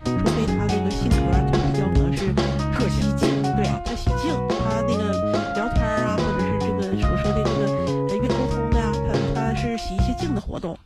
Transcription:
Already playing: F#4 G#4
0.05 B2 D#4, closed hi-hat
0.16 F#2
0.26 D#2, snare, closed hi-hat, shaker
0.47 F#2 G#4, closed hi-hat
0.58 G#1
0.68 F#2 C#4 D#4 F#4 G#4, closed hi-hat
0.91 closed hi-hat
1.01 B1
1.10 C#2 A#3 C#4 F4 G#4, kick, closed hi-hat, shaker
1.33 C#2 F#4, kick, closed hi-hat
1.53 snare, closed hi-hat
1.64 C#3
1.74 G#4, closed hi-hat, shaker
1.84 F2
1.95 C#3, kick, closed hi-hat
2.16 snare, closed hi-hat, shaker
2.27 C#2
2.38 C#4, snare, closed hi-hat
2.59 D#4, closed hi-hat
2.79 C#2, closed hi-hat
3.01 C#4, closed hi-hat
3.21 C#3, snare, closed hi-hat, shaker
3.44 F#4, closed hi-hat, shaker
3.53 C#2
3.63 F4, closed hi-hat
3.86 snare, closed hi-hat
4.06 B1 F4 B4, kick, closed hi-hat
4.27 B1 F#4, closed hi-hat
4.50 C#5, snare, closed hi-hat
4.59 B1
4.70 G#4, closed hi-hat
4.80 B1
4.91 F#2 D#5, closed hi-hat
5.13 closed hi-hat
5.23 G#2
5.34 C#4 F5, snare, closed hi-hat
5.55 D#4, closed hi-hat
5.76 B1 D#5, kick, closed hi-hat
5.97 B2 D#4, closed hi-hat
6.08 F#2
6.18 D#2 B4, snare, closed hi-hat
6.39 F#2 G#4, closed hi-hat
6.50 G#1
6.60 F#2 F#4, closed hi-hat
6.82 closed hi-hat
6.92 G#2
7.02 C#2 F4 D#5, kick, closed hi-hat
7.24 C#2 F#4, snare, closed hi-hat
7.45 C#5, snare, closed hi-hat
7.56 C#3
7.66 G#4, closed hi-hat
7.78 F2
7.86 C#3 B4, closed hi-hat
8.09 closed hi-hat
8.19 C#2
8.29 C#4 A#4, snare, closed hi-hat
8.50 D#4 A#4, closed hi-hat
8.72 C#2, kick, closed hi-hat
8.93 C#4, closed hi-hat
9.14 C#3, snare, closed hi-hat
9.35 F#4, closed hi-hat
9.45 C#2
9.56 F4, closed hi-hat
9.78 closed hi-hat
9.98 B1 F4, kick, closed hi-hat
10.20 B1 F#4, closed hi-hat

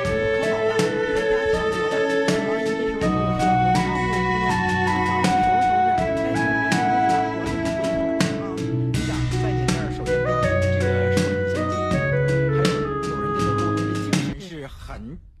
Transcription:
Already playing: C#5
0.05 A2 A4, kick, snare
0.42 A3 E5, snare
0.73 A4
0.79 E4 B4, snare
1.16 A4 C#5, snare
1.53 E3 D#5, kick, snare
1.72 snare
1.91 C#4 C#5, snare
2.09 snare
2.28 E5, snare
2.65 A2, snare
3.01 B1 B2 F#3 D#4 F#4 B4 D#5, kick, snare
3.39 B1 F#3 F#5, snare
3.75 D#4 B5, snare
3.95 F#4
4.13 B4, snare
4.49 F#2 B2 A5, kick, snare
4.68 snare
4.87 D#4 B5, snare
5.06 snare
5.24 B4 F#5, snare
5.43 snare
5.61 F#4, snare
5.97 A1 A2 A3 C#4 E4 A4 E5, kick, snare
6.17 snare
6.33 A1 A3 G#5, snare
6.71 E4 F#5, snare
7.09 A4, snare
7.45 E2 E3 E5, kick, snare
7.65 snare
7.83 C#4, snare
8.20 A1 A4, snare
8.57 B1 E4, snare
8.94 B1 B2 D#4, kick, snare, crash
9.13 snare
9.31 F#4, snare
9.68 muted steel-string acoustic guitar stroke, snare
10.06 B2 B4, snare
10.26 D#5
10.43 F#2 C#5, kick, snare
10.62 snare
10.80 F#4 B4, snare
11.17 snare
11.54 D#4 D#5, snare
11.72 F#4
11.90 C#2 C#3 C#4 C#5, kick, snare
12.12 B4
12.28 E4, snare
12.49 A4
12.65 muted steel-string acoustic guitar stroke, snare
12.85 G#4
13.02 G#2, snare
13.39 G#1, kick, snare
13.58 snare
13.77 snare
13.95 snare
14.13 C#3, snare

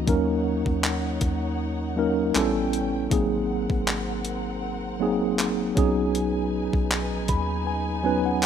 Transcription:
0.06 D#2 F#3 A#3 C#4 D#4 A#4 C#5 F#5, kick, closed hi-hat
0.66 D#2, kick
0.83 clap, closed hi-hat
1.21 D#2, kick, closed hi-hat
1.96 F#3 A#3 C#4 D#4 A#4
2.34 A1 G3 B3 C#4 E4 A4 B4 G5, clap, closed hi-hat
2.73 closed hi-hat
3.10 G#1 F#3 A#3 C4 D#4 G#4 A#4 F#5, kick, closed hi-hat
3.70 G#1, kick
3.87 clap, closed hi-hat
4.25 closed hi-hat
5.00 F#3 A#3 C4 D#4 G#4
5.39 clap, closed hi-hat
5.75 B1 F#3 B3 C#4 D#4 G#4 B4 G#5, kick, closed hi-hat
6.15 closed hi-hat
6.73 B1, kick
6.91 clap, closed hi-hat
7.12 A#1
7.28 D#2 B5, kick, closed hi-hat
7.67 G#5
8.03 F#3 B3 C#4 D#4 B4 G#5
8.26 F#5
8.43 clap

